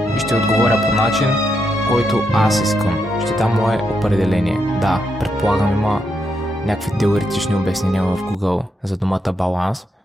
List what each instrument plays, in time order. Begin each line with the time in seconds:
0.09 double bass section G#1, timpani G#2, cello section G#2, french horn section C#4, viola section E5, violin section E5 E6
0.28 violin section C#5
0.47 french horn section C4, violin section E5
0.65 violin section C#5
0.83 double bass section G#1, cello section G#2, french horn section C#4, violin section E5
1.00 violin section C#5
1.19 viola section D#5, violin section E5 D#6
1.37 violin section C#5
1.55 double bass section G#1, cello section G#2, viola section C#5, violin section E5 C#6
1.73 violin section C#5
1.92 violin section E5
2.10 violin section C#5
2.29 double bass section G#1, timpani G#2, cello section G#2, french horn section D#4, violin section C5 C6, viola section C5
2.48 violin section D#5
2.66 violin section C5
2.85 viola section C#5, violin section D#5 C#6
3.03 double bass section G#1, cello section G#2, french horn section F4, viola section A#4, violin section C5 A#5
3.21 viola section C5, violin section D#5 C6
3.40 viola section A#4, violin section C5 A#5
3.59 violin section D#5
3.71 viola section A#4
3.77 double bass section G#1, cello section G#2, french horn section D#4, viola section G#4, violin section C5 G#5
3.96 violin section D#5
4.15 violin section C5
4.33 violin section D#5
4.51 double bass section C2, cello section C3, viola section D#4, violin section D#5 C6
4.70 violin section G#5
4.89 violin section C6
5.08 violin section G#5
5.25 double bass section C#2, cello section C#3, french horn section C#4, viola section A#4, violin section G#5 A#5
5.48 violin section A#5
5.65 viola section G#4, violin section G#5
5.86 viola section F4, violin section F5 A#5
6.05 double bass section D#2, cello section D#3, viola section G4, violin section G5
6.28 violin section A#5
6.48 violin section G5
6.69 viola section F4, violin section F5 A#5
6.91 double bass section G#1, cello section G#2, timpani G#2, french horn section C4, viola section G4, violin section G5 D#6
7.16 violin section C6
7.38 violin section D#6
7.61 violin section C6
7.81 double bass section G#1, cello section G#2, viola section G#4, violin section G#5 D#6
8.04 violin section C6
8.26 violin section D#6